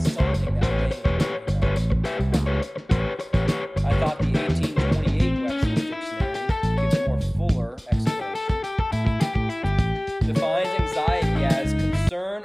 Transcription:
0.05 muted overdriven electric guitar stroke, snare, closed hi-hat, tambourine
0.19 fingered electric bass C#2, overdriven electric guitar G4 B4 C#5, kick
0.33 fingered electric bass F#1, muted overdriven electric guitar stroke, closed hi-hat, tambourine
0.47 fingered electric bass G1, muted overdriven electric guitar stroke
0.61 fingered electric bass A1, overdriven electric guitar G4 B4 C#5, kick, closed hi-hat, tambourine
0.78 snare
0.91 muted overdriven electric guitar stroke, closed hi-hat, tambourine
1.05 fingered electric bass E1, overdriven electric guitar G4 B4 C#5, kick, snare
1.19 overdriven electric guitar G4 B4 C#5, snare, closed hi-hat, tambourine
1.47 fingered electric bass G1, muted overdriven electric guitar stroke, closed hi-hat, tambourine
1.62 overdriven electric guitar G4 B4 C#5, kick, tambourine
1.76 fingered electric bass A1, muted overdriven electric guitar stroke, closed hi-hat, tambourine
1.90 muted overdriven electric guitar stroke, kick
2.04 overdriven electric guitar G4 B4 E5, closed hi-hat, tambourine
2.19 fingered electric bass C2, muted overdriven electric guitar stroke, tambourine
2.32 fingered electric bass C#2, muted overdriven electric guitar stroke, snare, closed hi-hat, tambourine
2.46 overdriven electric guitar G4 B4 C#5
2.61 muted overdriven electric guitar stroke, closed hi-hat, tambourine
2.76 muted overdriven electric guitar stroke, snare
2.90 fingered electric bass A1, overdriven electric guitar G4 B4 C#5, kick, closed hi-hat, tambourine
3.19 muted overdriven electric guitar stroke, closed hi-hat, tambourine
3.33 fingered electric bass A1, overdriven electric guitar G4 B4 C#5, kick, snare, tambourine
3.47 overdriven electric guitar G4 B4 C#5, snare, closed hi-hat, tambourine
3.76 fingered electric bass G1, muted overdriven electric guitar stroke, closed hi-hat, tambourine
3.91 overdriven electric guitar G4 B4 C#5, kick, snare, tambourine
4.05 muted overdriven electric guitar stroke, muted fingered electric bass stroke, snare, tambourine
4.20 fingered electric bass A1, muted overdriven electric guitar stroke, snare
4.34 overdriven electric guitar G4 B4 E5, snare, tambourine
4.48 fingered electric bass E2, muted overdriven electric guitar stroke, snare, tambourine
4.63 muted overdriven electric guitar stroke, snare, tambourine
4.77 fingered electric bass C#2, overdriven electric guitar G4 B4 C#5, snare
4.91 fingered electric bass F#1, muted overdriven electric guitar stroke, snare, tambourine
5.05 fingered electric bass G1, muted overdriven electric guitar stroke, snare
5.20 fingered electric bass A1, overdriven electric guitar C4, kick, closed hi-hat, tambourine
5.35 snare
5.48 overdriven electric guitar C#4, muted fingered electric bass stroke, closed hi-hat, tambourine
5.63 fingered electric bass A2, overdriven electric guitar D#4, kick, snare, tambourine
5.76 snare, closed hi-hat, tambourine
5.92 overdriven electric guitar E4
6.06 closed hi-hat, tambourine
6.20 overdriven electric guitar G4, kick, tambourine
6.34 overdriven electric guitar G4, closed hi-hat, tambourine
6.49 overdriven electric guitar A4, kick, tambourine
6.63 fingered electric bass A1, closed hi-hat, tambourine
6.78 overdriven electric guitar C#5, tambourine
6.91 snare, closed hi-hat, tambourine
7.07 fingered electric bass C#2
7.21 fingered electric bass F#1, closed hi-hat, tambourine
7.35 fingered electric bass G1
7.49 fingered electric bass A1, kick, closed hi-hat, tambourine
7.78 muted fingered electric bass stroke, closed hi-hat, tambourine
7.92 fingered electric bass A2, kick, snare, tambourine
8.06 overdriven electric guitar A4, snare, closed hi-hat, tambourine
8.21 overdriven electric guitar G4
8.35 overdriven electric guitar A4, closed hi-hat, tambourine
8.49 overdriven electric guitar A4, kick, snare, tambourine
8.64 overdriven electric guitar G4, closed hi-hat, tambourine
8.79 overdriven electric guitar A4, kick
8.92 fingered electric bass A2, overdriven electric guitar E4, closed hi-hat, tambourine
9.06 overdriven electric guitar E4, kick, tambourine
9.20 overdriven electric guitar G4, snare, closed hi-hat, tambourine
9.35 fingered electric bass A2, overdriven electric guitar G4, kick
9.49 overdriven electric guitar E4, closed hi-hat, tambourine
9.64 fingered electric bass G1, overdriven electric guitar G4, snare
9.79 fingered electric bass A1, kick, closed hi-hat, tambourine
9.94 snare
10.07 muted fingered electric bass stroke, closed hi-hat, tambourine
10.21 fingered electric bass A2, kick, snare, tambourine
10.36 overdriven electric guitar C#5, snare, closed hi-hat, tambourine
10.64 overdriven electric guitar A4, closed hi-hat, tambourine
10.79 kick
10.93 overdriven electric guitar A4, closed hi-hat, tambourine
11.08 kick
11.22 fingered electric bass A1, overdriven electric guitar G4, closed hi-hat, tambourine
11.35 overdriven electric guitar D#4, tambourine
11.50 snare, closed hi-hat, tambourine
11.65 fingered electric bass C#2
11.79 fingered electric bass F#1, closed hi-hat, tambourine
11.93 fingered electric bass G1, overdriven electric guitar E4, snare

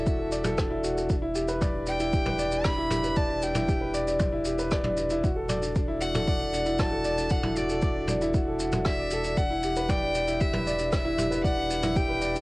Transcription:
Already playing: sub bass E1, grand piano D4 E4 F#4 A4 D5, violin E5
0.06 grand piano F#4, kick, shaker
0.19 grand piano A4
0.32 grand piano D5, shaker
0.44 grand piano A4, mid tom, shaker
0.57 grand piano D4, kick, cross-stick, shaker
0.71 grand piano E4
0.84 grand piano F#4, shaker
0.97 grand piano A4, shaker
1.09 sub bass E1, grand piano D4, kick, shaker
1.22 grand piano E4
1.35 grand piano G4, shaker
1.48 grand piano B4, shaker
1.61 grand piano D5, kick, mid tom, shaker
1.74 grand piano D4
1.86 grand piano D4, violin G5, shaker
2.00 grand piano E4, shaker
2.13 grand piano G4, kick, shaker
2.26 grand piano B4, mid tom
2.39 grand piano D5, shaker
2.52 grand piano D4, shaker
2.64 grand piano D4, violin B5, kick, cross-stick, shaker
2.78 grand piano E4
2.90 grand piano G4, mid tom, shaker
3.04 grand piano B4, shaker
3.16 grand piano D5, violin A5, kick, shaker
3.30 grand piano D4
3.42 grand piano D4, violin G5, shaker
3.55 grand piano E4, mid tom, shaker
3.68 grand piano G4, kick, shaker
3.81 grand piano B4
3.94 grand piano D5, shaker
4.07 grand piano D4, shaker
4.19 grand piano D4, kick, mid tom, shaker
4.32 grand piano E4
4.45 grand piano G4, shaker
4.59 grand piano B4, shaker
4.71 grand piano D5, kick, cross-stick, shaker
4.84 grand piano D4, mid tom
4.97 grand piano D4, shaker
5.10 grand piano E4, shaker
5.23 sub bass E1, grand piano F#4, kick, shaker
5.36 grand piano A4
5.49 grand piano D5, mid tom, shaker
5.62 grand piano D4, shaker
5.75 grand piano D4, kick, shaker
5.88 grand piano E4
6.00 grand piano F#4, violin F#5, shaker
6.14 grand piano A4, mid tom, shaker
6.27 grand piano D5, kick, shaker
6.40 grand piano D4
6.53 grand piano D4, shaker
6.66 grand piano E4, shaker
6.78 grand piano F#4, violin A5, kick, cross-stick, mid tom, shaker
6.92 grand piano A4
7.04 grand piano D5, shaker
7.18 grand piano D4, shaker
7.30 grand piano D4, violin F#5, kick, shaker
7.43 grand piano E4, mid tom
7.56 grand piano F#4, violin D5, shaker
7.69 grand piano A4, shaker
7.82 grand piano D5, kick, shaker
7.96 grand piano D4
8.07 grand piano D4, mid tom, shaker
8.21 grand piano E4, shaker
8.34 grand piano F#4, kick, shaker
8.48 grand piano A4
8.60 grand piano F#5, shaker
8.72 grand piano E4, mid tom, shaker
8.85 grand piano D4, violin E5, kick, cross-stick, shaker
8.99 grand piano D5
9.11 grand piano A4, shaker
9.24 grand piano D4, shaker
9.37 sub bass E1, grand piano D4, violin F#5, kick, shaker
9.51 grand piano E4
9.63 grand piano G4, shaker
9.76 grand piano B4, shaker
9.89 grand piano D5, violin G5, kick, mid tom, shaker
10.02 grand piano D4
10.15 grand piano D4, shaker
10.28 grand piano E4, shaker
10.40 grand piano G4, violin E5, kick, shaker
10.53 grand piano B4, mid tom
10.67 grand piano D5, shaker
10.79 grand piano D4, shaker
10.92 violin E5, kick, cross-stick, shaker
11.05 grand piano E4
11.18 grand piano G4, mid tom, shaker
11.31 grand piano B4, shaker
11.44 grand piano D5, violin F#5, kick, shaker
11.57 grand piano D4
11.69 grand piano D4, shaker
11.82 grand piano E4, mid tom, shaker
11.96 grand piano G4, violin G5, kick, shaker
12.08 grand piano B4
12.21 grand piano D5, shaker
12.34 grand piano D4, shaker

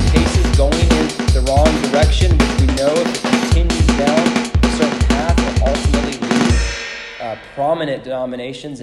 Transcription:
0.07 kick, snare, closed hi-hat
0.16 detuned saw bass D#2, snare, closed hi-hat, tambourine
0.26 snare
0.34 kick, snare, closed hi-hat, open hi-hat
0.44 snare, closed hi-hat
0.53 kick, closed hi-hat, tambourine
0.72 snare, open hi-hat, tambourine
0.82 kick
0.90 snare, closed hi-hat, tambourine
1.00 snare
1.09 closed hi-hat, tambourine
1.19 snare
1.28 kick, closed hi-hat, tambourine
1.46 closed hi-hat, tambourine
1.56 kick, closed hi-hat
1.66 snare, closed hi-hat, tambourine
1.75 snare, closed hi-hat
1.84 snare, closed hi-hat, tambourine
1.94 snare
2.02 kick, closed hi-hat, tambourine
2.21 kick, closed hi-hat, tambourine
2.31 kick
2.40 snare, closed hi-hat, tambourine
2.50 snare
2.58 kick, closed hi-hat, tambourine
2.69 snare
2.77 closed hi-hat, tambourine
2.87 snare
2.96 snare, closed hi-hat, tambourine
3.06 snare
3.14 closed hi-hat, tambourine
3.24 snare
3.33 snare, closed hi-hat, open hi-hat
3.43 snare, closed hi-hat
3.52 kick, closed hi-hat
3.70 snare, open hi-hat
3.80 kick
3.89 snare, closed hi-hat
3.99 snare
4.07 snare, closed hi-hat
4.17 snare, closed hi-hat
4.26 snare, closed hi-hat
4.36 snare, closed hi-hat
4.45 closed hi-hat
4.55 kick
4.63 snare, closed hi-hat
4.73 snare
4.82 snare, closed hi-hat
4.92 snare
5.01 kick, closed hi-hat
5.10 snare, closed hi-hat
5.19 snare
5.29 kick, closed hi-hat
5.38 snare, closed hi-hat
5.48 snare
5.57 kick, closed hi-hat
5.66 snare
5.75 snare, open hi-hat
5.85 kick
5.94 snare, closed hi-hat
6.04 snare
6.12 closed hi-hat
6.22 snare
6.31 snare, closed hi-hat
6.36 snare, closed hi-hat
6.41 snare, closed hi-hat
6.45 snare, closed hi-hat
6.49 kick, crash

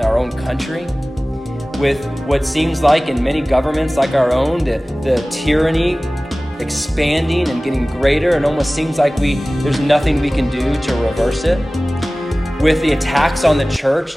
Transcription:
Already playing: analog synth pad G4
0.03 analog synth bass C2, analog synth pad D#3 C4, kick, closed hi-hat
0.31 analog synth bass C2, closed hi-hat
0.46 closed hi-hat
0.60 snare, closed hi-hat
0.88 analog synth bass C2, kick, closed hi-hat
1.02 closed hi-hat
1.17 analog synth bass C2, kick, closed hi-hat
1.45 analog synth bass A#1, closed hi-hat
1.60 closed hi-hat
1.74 analog synth bass C2, snare, closed hi-hat
2.02 analog synth bass A#1, closed hi-hat
2.17 closed hi-hat
2.31 analog synth bass C2, analog synth pad F4, kick, closed hi-hat
2.60 analog synth bass C2, closed hi-hat
2.74 closed hi-hat
2.88 snare, closed hi-hat
3.17 analog synth bass C2, kick, closed hi-hat
3.31 closed hi-hat
3.45 analog synth bass C2, kick, closed hi-hat
3.74 analog synth bass A#1, closed hi-hat
3.88 closed hi-hat
4.02 analog synth bass C2, snare, closed hi-hat
4.31 analog synth bass C2, closed hi-hat
4.45 closed hi-hat
4.60 analog synth bass D2, analog synth pad F3 D4 G#4, kick, closed hi-hat
4.88 analog synth bass D2, closed hi-hat
5.03 closed hi-hat
5.17 snare, closed hi-hat
5.46 analog synth bass D2, kick, closed hi-hat
5.60 closed hi-hat
5.74 analog synth bass D2, kick, closed hi-hat
6.03 analog synth bass C2, closed hi-hat
6.17 closed hi-hat
6.31 analog synth bass D2, snare, closed hi-hat
6.60 analog synth bass D2, closed hi-hat
6.74 closed hi-hat
6.89 analog synth bass D#2, analog synth pad F3 D#4 G4, kick, closed hi-hat
7.17 analog synth bass D#2, closed hi-hat
7.32 closed hi-hat
7.46 snare, closed hi-hat
7.74 analog synth bass D#2, kick, closed hi-hat
7.88 closed hi-hat
8.03 analog synth bass G1, analog synth pad D3 C4, kick, closed hi-hat
8.31 analog synth bass F1, closed hi-hat
8.46 closed hi-hat
8.60 kick, snare
9.17 analog synth bass C2, analog synth pad D#3 C4 G4, synth arpeggio sound G3, kick, closed hi-hat, crash, impact
9.46 analog synth bass C2, synth arpeggio sound C4, closed hi-hat
9.60 closed hi-hat
9.74 synth arpeggio sound D#4, snare, clap, closed hi-hat
10.03 analog synth bass C2, synth arpeggio sound G4, kick, closed hi-hat
10.17 closed hi-hat
10.31 analog synth bass C2, synth arpeggio sound C5, kick, closed hi-hat
10.60 analog synth bass A#1, synth arpeggio sound D#5, closed hi-hat
10.74 closed hi-hat
10.88 analog synth bass C2, synth arpeggio sound C5, snare, clap, closed hi-hat
11.17 analog synth bass G1, synth arpeggio sound G4, open hi-hat
11.31 closed hi-hat
11.45 analog synth bass F1, analog synth pad F3 G#4, synth arpeggio sound G#3, kick, closed hi-hat
11.74 analog synth bass F1, synth arpeggio sound C4, closed hi-hat
11.89 closed hi-hat
12.03 synth arpeggio sound F4, snare, clap, closed hi-hat
12.31 analog synth bass F1, synth arpeggio sound G#4, kick, closed hi-hat
12.46 closed hi-hat
12.60 analog synth bass F1, synth arpeggio sound C5, kick, closed hi-hat
12.88 analog synth bass G1, synth arpeggio sound F5, closed hi-hat
13.03 closed hi-hat
13.17 analog synth bass F1, synth arpeggio sound C5, snare, clap, closed hi-hat
13.45 analog synth bass G#1, analog synth pad D#3 G#4, synth arpeggio sound G#4, open hi-hat
13.60 closed hi-hat

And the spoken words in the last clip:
our own country, with what seems like in many governments like our own, the, the tyranny expanding and getting greater, and almost seems like we, there's nothing we can do to reverse it with the attacks on the church,